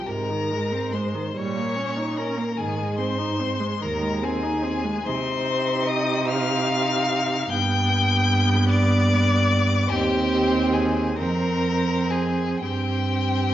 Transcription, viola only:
0.07 0.31 C3 medium
0.30 0.52 D#3 medium
0.51 0.73 G#3 medium
0.72 0.94 C4 medium
0.92 1.16 G#3 medium
1.14 1.34 D#3 medium
1.35 1.57 G3 medium
1.56 1.77 A#3 medium
1.76 1.98 C#4 medium
1.97 2.19 D#4 medium
2.17 2.39 C#4 medium
2.37 2.58 A#3 medium
2.58 2.79 D#3 medium
2.77 3.00 G#3 medium
2.98 3.20 C4 medium
3.18 3.41 D#4 medium
3.39 3.62 C4 medium
3.60 3.82 G#3 medium
3.80 4.04 D#3 medium
4.02 4.24 G#3 medium
4.22 4.44 C4 medium
4.43 4.64 D#4 medium
4.63 4.85 C4 medium
4.84 5.04 G#3 medium
5.04 7.46 D#4 loud
7.51 9.88 B3 loud
9.91 11.15 C4 loud
11.19 12.59 C4 medium
12.62 13.53 C4 medium

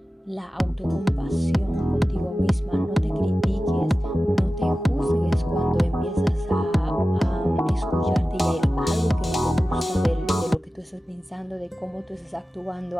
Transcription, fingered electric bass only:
0.60 0.70 E2 medium
0.84 0.94 E2 medium
0.97 muted fingered electric bass stroke soft
1.07 1.26 C#3 medium
1.31 1.63 E2 medium
1.68 1.76 E2 medium
1.78 2.10 E1 medium
2.15 2.23 E2 medium
2.39 2.47 F#2 medium
2.73 2.83 F#2 medium
2.86 muted fingered electric bass stroke soft
2.96 3.15 D#3 medium
3.20 3.39 F#2 medium
3.43 3.54 F#2 loud
3.67 3.77 E2 medium
3.80 3.88 D#3 medium
4.14 4.24 E2 medium
4.28 4.36 F#2 medium
4.38 4.48 E2 medium
4.61 4.72 E2 medium
4.75 muted fingered electric bass stroke soft
4.85 5.04 C#3 medium
5.09 5.41 E2 medium
5.46 5.54 E2 medium
5.56 5.88 E1 medium
5.93 6.01 E2 medium
6.17 6.24 F#2 medium
6.51 6.61 F#2 medium
6.64 muted fingered electric bass stroke soft
6.74 6.93 D#3 medium
6.98 7.17 F#2 medium
7.21 7.32 F#2 medium
7.45 7.55 E2 medium
7.58 7.66 D#3 medium
7.92 8.02 E2 medium
8.06 8.13 F#2 medium
8.39 8.50 E2 medium
8.53 muted fingered electric bass stroke soft
8.63 8.82 C#3 medium
8.87 9.19 E2 medium
9.24 9.32 E2 medium
9.34 9.66 E1 medium
9.71 9.79 E2 medium
9.95 10.02 F#2 medium
10.29 10.39 F#2 medium
10.42 muted fingered electric bass stroke soft

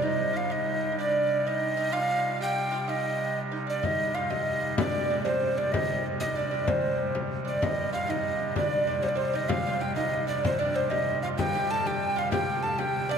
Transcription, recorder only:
0.03 0.38 D#5 medium
0.37 0.53 F5 medium
0.52 0.99 D#5 medium
0.99 1.49 D5 loud
1.48 1.95 D#5 loud
1.93 2.41 F5 loud
2.42 2.91 G5 loud
2.89 3.40 D#5 loud
3.70 3.86 D5 medium
3.85 4.16 D#5 loud
4.15 4.32 F5 medium
4.30 4.78 D#5 medium
4.79 5.26 D5 loud
5.25 5.59 C5 medium
5.58 5.74 D5 medium
5.72 6.04 D#5 medium
6.20 6.37 D#5 medium
6.36 6.70 D5 medium
6.69 7.19 C5 medium
7.48 7.65 D5 medium
7.64 7.93 D#5 medium
7.93 8.12 F5 medium
8.10 8.57 D#5 medium
8.57 9.04 D5 medium
9.03 9.10 C5 medium
9.09 9.19 D5 medium
9.17 9.37 C5 medium
9.36 9.50 D#5 medium
9.49 9.83 F5 medium
9.81 9.95 G5 medium
9.96 10.26 D#5 medium
10.28 10.43 D5 medium
10.45 10.60 C5 medium
10.59 10.77 D5 medium
10.76 10.92 C5 medium
10.90 11.22 D#5 medium
11.22 11.28 F5 medium
11.38 11.72 G5 loud
11.71 11.88 A5 loud
11.87 12.20 G5 medium
12.19 12.31 F5 medium
12.32 12.64 G5 loud
12.63 12.80 A5 medium
12.79 13.13 G5 loud
13.11 13.18 D5 medium

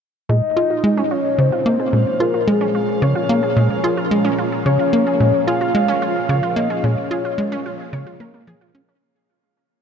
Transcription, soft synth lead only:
0.29 1.13 D#5 loud
1.11 1.40 C#5 loud
1.38 2.22 C5 loud
2.20 2.49 A#4 medium
2.47 3.04 G#4 medium
3.02 4.11 C#5 medium
4.65 5.43 C#5 loud
5.47 5.73 F5 loud
5.74 6.57 F5 loud
6.56 6.85 D#5 medium
6.83 8.47 C#5 loud

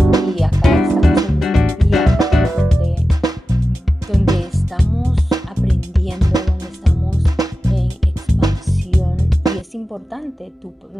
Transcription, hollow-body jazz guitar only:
0.64 0.85 G3 medium
0.64 0.85 D4 medium
0.64 0.86 F#4 medium
0.91 muted hollow-body jazz guitar stroke soft
1.03 1.14 G3 soft
1.03 1.14 D4 medium
1.03 1.14 F#4 medium
1.15 muted hollow-body jazz guitar stroke soft
1.29 muted hollow-body jazz guitar stroke soft
1.41 1.54 G3 medium
1.41 1.53 D4 medium
1.41 1.53 F#4 medium
1.54 1.72 G3 soft
1.54 1.71 D4 medium
1.54 1.71 F#4 medium
1.80 muted hollow-body jazz guitar stroke soft
1.92 2.14 G3 medium
1.92 2.06 D4 medium
1.92 2.05 F#4 medium
2.06 muted hollow-body jazz guitar stroke soft
2.20 muted hollow-body jazz guitar stroke soft
2.32 2.45 G3 medium
2.32 2.45 D4 medium
2.32 2.45 F#4 medium
2.46 muted hollow-body jazz guitar stroke soft
2.58 muted hollow-body jazz guitar stroke soft

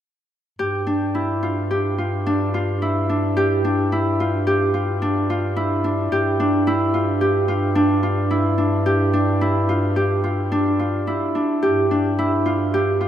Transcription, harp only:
0.59 1.70 G4 medium
0.87 2.26 D4 medium
1.15 1.49 E4 medium
1.43 1.98 F4 medium
1.71 3.36 G4 medium
1.98 2.54 F4 medium
2.26 3.09 D4 medium
2.54 2.88 F4 medium
2.82 3.92 E4 medium
3.09 3.64 D4 medium
3.37 4.46 G4 medium
3.64 5.01 D4 medium
3.92 4.26 E4 medium
4.20 4.73 F4 medium
4.47 6.12 G4 medium
4.74 5.29 F4 medium
5.02 5.84 D4 medium
5.30 5.62 F4 medium
5.56 6.67 E4 medium
5.84 6.39 D4 medium
6.12 7.21 G4 medium
6.40 7.75 D4 medium
6.67 7.00 E4 medium
6.94 7.48 F4 medium
7.21 8.85 G4 medium
7.48 8.02 F4 medium
7.75 8.57 D4 medium
8.03 8.37 F4 medium
8.31 9.41 E4 medium
8.58 9.13 D4 medium
8.86 9.96 G4 medium
9.13 10.51 D4 medium
9.41 9.75 E4 medium
9.69 10.23 F4 medium
9.96 11.62 G4 medium
10.24 10.79 F4 medium
10.52 11.35 D4 medium
10.79 11.13 F4 medium
11.07 12.18 E4 medium
11.35 11.91 D4 soft
11.62 12.73 G4 medium
11.91 13.07 D4 medium
12.19 12.52 E4 medium
12.46 13.00 F4 medium
12.74 13.07 G4 medium
13.01 13.07 F4 medium

